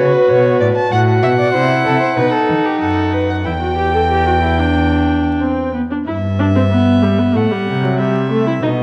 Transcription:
Already playing: F#4 B4 C#5
0.13 B4
0.29 B2 C#5
0.60 A2 D5
0.76 A5
0.91 A2 F#4 F#5
1.22 B2 E5
1.39 D5
1.53 C3 E4 C5
1.86 C3 A4
2.01 C5
2.17 B2 D#4 B4
2.33 A4
2.49 D#3
2.65 G4
2.81 F#2 A4 F#5
3.13 B4
3.29 F#5
3.45 E2 E4 G5
3.61 F#4
3.78 G4
3.94 A4
4.11 G4
4.27 F#4
4.42 E4
4.59 D4
5.40 C4
5.74 B3
5.91 D4
6.07 G2 E4 E5
6.39 D4
6.55 C4
6.71 B3
7.02 G3
7.19 B3
7.35 A2 A3 F#5
7.51 G3
7.68 C3
7.83 F#3
7.99 G3 E5
8.31 A3
8.47 E4
8.63 B2 D#4 D#5

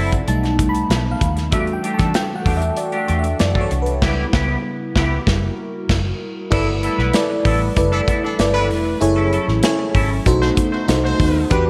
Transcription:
Already playing: F#1 F#3 A3 C4 E4 A4 D5 E5 F#5
0.12 muted clean electric guitar stroke, kick, closed hi-hat
0.27 B1 G3 A3 B3 D#4 A5, muted clean electric guitar stroke, closed hi-hat
0.43 muted clean electric guitar stroke, snare, closed hi-hat
0.59 C2, kick, closed hi-hat
0.69 B5
0.74 muted clean electric guitar stroke, closed hi-hat
0.89 B1, muted clean electric guitar stroke, snare, closed hi-hat
1.05 muted clean electric guitar stroke
1.11 F5
1.21 D#2, kick, closed hi-hat
1.36 muted clean electric guitar stroke, snare, closed hi-hat
1.51 E2 E3 G3 A3 D4 F#4 G4 A4 E5, kick, closed hi-hat
1.67 muted clean electric guitar stroke, closed hi-hat
1.73 G5
1.83 A3 D4 G4, closed hi-hat
1.94 A5
1.98 E3 A3 D4 A4, kick, snare, closed hi-hat
2.14 G5, snare, closed hi-hat
2.30 muted clean electric guitar stroke
2.36 F#5
2.45 E2 A3 D4 G4, kick, open hi-hat
2.57 E5
2.61 muted clean electric guitar stroke, closed hi-hat
2.77 D5, muted clean electric guitar stroke, closed hi-hat
2.92 A3 D4 G4, closed hi-hat
2.97 F#5
3.07 E2 A3 D4 G4, closed hi-hat
3.19 E5
3.23 muted clean electric guitar stroke, closed hi-hat
3.39 F#2 D5, muted clean electric guitar stroke, snare, closed hi-hat
3.55 A3 D4 A4, kick
3.61 C#5
3.70 C2, muted clean electric guitar stroke, closed hi-hat
3.82 B4, muted clean electric guitar stroke
3.86 closed hi-hat
4.02 C#2 C#3 G3 B3 E4 G4, kick, snare, crash
4.33 C#2 B3 E4 G4, kick, snare
4.96 C#2 B3 E4 G4, kick, snare
5.27 F#1 G3 A#3 E4 F#4 A#4, kick, snare
5.89 F#1, kick, snare, crash
6.50 G1 G3 A3 B3 E4 A4 B4 D5, kick, crash
6.67 muted clean electric guitar stroke
6.83 B3 E4 A4, closed hi-hat
6.98 B1 B3 E4 B4, snare
7.13 E4 A4 B4 D5, snare, closed hi-hat
7.30 muted clean electric guitar stroke
7.45 A1 B3 E4 A4, kick, open hi-hat
7.61 muted clean electric guitar stroke
7.76 F#1 E4 A4 B4 D5, muted clean electric guitar stroke, kick, closed hi-hat
7.92 E3 B3 D4 E4 A4
8.08 B3 E4 A4, kick, closed hi-hat
8.23 E3 D4 A4, muted clean electric guitar stroke
8.39 G1 E4 A4 B4 D5, muted clean electric guitar stroke, snare, closed hi-hat
8.54 E3 B3 D4 E4 B4
8.69 F1, muted clean electric guitar stroke, open hi-hat
8.85 muted clean electric guitar stroke
9.00 F#1 F#3 C#4 E4 G#4 A4 C#5, muted clean electric guitar stroke, closed hi-hat
9.16 C#4 E4 A4
9.32 C#4 E4 A4, closed hi-hat
9.48 A1, muted clean electric guitar stroke, snare
9.63 E4 G#4 A4 C#5, muted clean electric guitar stroke, snare, closed hi-hat
9.79 muted clean electric guitar stroke
9.94 G#1 C#4 E4 A4, kick, open hi-hat
10.11 muted clean electric guitar stroke
10.26 B1 A3 B3 D#4 F#4 A4 C5, muted clean electric guitar stroke, kick, closed hi-hat
10.41 A3 F#4 C5, muted clean electric guitar stroke, snare
10.57 kick, closed hi-hat
10.72 A3 F#4 C5, muted clean electric guitar stroke
10.88 C2 D#4 F#4 A4 C5, muted clean electric guitar stroke, snare, closed hi-hat
11.04 A3 F#4 C5, muted clean electric guitar stroke
11.20 D#2, kick, open hi-hat
11.35 muted clean electric guitar stroke
11.50 E2 E3 G3 D4 F#4 G4 B4, kick, closed hi-hat
11.66 muted clean electric guitar stroke

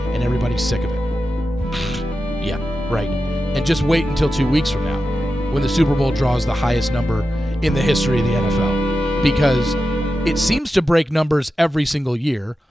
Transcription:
Already playing: A4 B4
0.04 A1 A2 A3 C4
0.30 C4 B4
0.58 A3 C4 B4
0.84 C4 B4
1.11 A3 C4 B4
1.37 C4 B4
1.60 E1 E2 G3 D4 E4 G4 B4 D5
1.79 G3
1.87 B3
1.96 B4
2.12 G3 A3 D4 D5
2.29 D4
2.46 B2
2.61 G3 D4 E4 D5
2.77 C4
2.85 F#3
2.93 D4
3.10 F#1 F#2 D4 A4
3.26 A3
3.43 B4
3.58 A3 A4
3.74 D4
3.91 F#3
4.06 B3 D4 E4
4.24 C4
4.31 B3
4.40 D4
4.55 G1 G2 A3 D4 B4
4.73 A3
4.80 G3
4.89 B4
5.05 G3 A3 C4
5.21 D4
5.31 B3
5.40 D3
5.56 D4 E4 B4
5.74 C4
5.83 D4
5.91 D4
6.09 A1 A2 A3 C4 C5
6.26 A3
6.44 B4
6.62 A3
6.80 C4
6.98 E3
7.17 C4
7.34 B3
7.51 C4
7.67 E1 E2 G3 D4 G4 B4
7.80 G3
7.91 D4
8.03 B4
8.15 D4
8.27 G3
8.40 B4
8.53 G3
8.65 D4
8.78 E4
8.90 D4
9.04 G3
9.16 F#1 F#2 A3 A4
9.29 A3
9.40 D4
9.54 B4
9.65 D4
9.77 A3
9.89 B4
10.02 A3
10.14 D4
10.27 E4
10.38 D4
10.51 A3

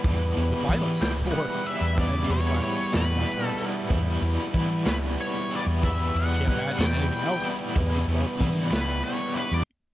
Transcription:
Already playing: G3 E4 B4
0.04 E2 B2 E3 G3 B3 E4, kick, closed hi-hat
0.36 E2 E3 G3 B3 E4, closed hi-hat
0.67 E3 G3 B3 E4, kick, closed hi-hat
1.00 C#2 E2 B2 E3 G3 B3 E4 G5, snare, closed hi-hat
1.32 F#5, closed hi-hat
1.64 E3 G3 B3 E4 E5, closed hi-hat
1.81 E2
1.96 E2 B2 E3 G3 B3 E4 D5, kick, closed hi-hat
2.29 E2 E3 G3 B3 E4 C#5, closed hi-hat
2.61 E3 G3 B3 E4, closed hi-hat
2.93 E2 B2 E3 G3 B3 E4 B4, snare, closed hi-hat
3.26 closed hi-hat
3.46 A4
3.58 E3 G3 B3 E4, closed hi-hat
3.88 E2 B2 E3 G3 B3 E4 B4, kick, closed hi-hat
4.21 E2 E3 G3 B3 E4, closed hi-hat
4.52 E3 G3 B3 E4, kick, closed hi-hat
4.85 C#2 E2 B2 E3 G3 B3 E4 B4, snare, closed hi-hat
5.18 C#5, closed hi-hat
5.51 E3 G3 B3 E4, closed hi-hat
5.56 D5
5.66 E2
5.83 E2 B2 E3 G3 B3 E4 E5, kick, closed hi-hat
6.15 E2 E3 G3 B3 E4 F#5, closed hi-hat
6.47 E3 G3 B3 E4, kick, closed hi-hat
6.79 E2 B2 E3 G3 B3 E4 G5, snare, closed hi-hat
6.83 E2
7.12 closed hi-hat
7.43 E3 G3 B3 E4, closed hi-hat
7.75 E2 B2 E3 G3 B3 E4, kick, closed hi-hat
8.08 E2 E3 G3 B3 E4, closed hi-hat
8.40 E3 G3 B3 E4, kick, closed hi-hat
8.71 C#2 E2 B2 E3 G3 B3 E4 B4, snare, closed hi-hat
9.04 C#5, closed hi-hat
9.35 E3 G3 B3 E4 B4, closed hi-hat
9.51 E2 D5

